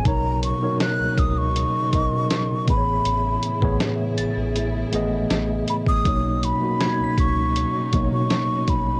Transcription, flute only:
X:1
M:4/4
L:1/16
Q:1/4=80
K:B
V:1 name="Flute"
a2 c'2 f'2 d' c'6- c' b2- | b4 z8 z2 b d'- | d'2 b4 c'4- c' c'3 b2 |]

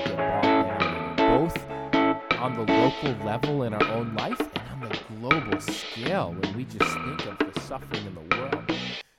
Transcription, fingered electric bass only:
X:1
M:4/4
L:1/16
Q:"Swing 16ths" 1/4=80
K:Alyd
V:1 name="Fingered electric bass" clef=bass
A,,,2 A,,,2 E,,2 z2 C,,2 G,,, z A,,,2 B,,, z | C,,3 B,,, C,,2 z6 G,,,2 z2 | A,,,2 A,,,2 E,,2 z2 C,,2 G,,, z A,,,2 B,,, z |]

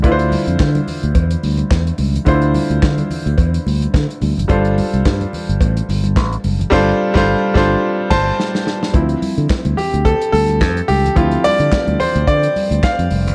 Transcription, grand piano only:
X:1
M:4/4
L:1/16
Q:"Swing 16ths" 1/4=108
K:Ddor
V:1 name="Grand piano"
[D,DEFBc]16 | [D,DEFc]16 | [G,DFAc]16 | [G,DFAc]2 z [G,DFAc]2 z [G,DFAc]2 z2 [ca]2 z4 |
[F,CE]6 G2 A2 A4 G2 | [F,CEF]2 d4 c2 d4 f2 z2 |]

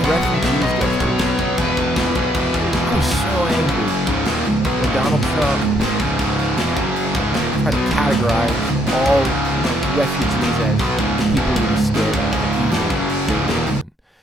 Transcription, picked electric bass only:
X:1
M:4/4
L:1/8
Q:1/4=156
K:C#m
V:1 name="Picked electric bass" clef=bass
B,,, B,,, B,,, B,,, B,,, B,,, B,,, F,,, | E,,, E,,, E,,, B,,, E,,, E,,, E,,, C,, | C,,,2 E,,, F,,,2 C,,, D,,, C,,, | B,,, C,,, C,,, E,,, C,,, C,,, G,,, C,,, |
C,,,2 E,,, F,,,2 C,,, D,,, C,,, | B,,, C,,, C,,, E,,, C,,, C,,, G,,, C,,, | C,,,2 E,,, F,,,2 C,,, D,,, C,,, | B,,, C,,, C,,, E,,, C,,, C,,, G,,, C,,, |
C,,,2 E,,, F,,,2 C,,, D,,, C,,, |]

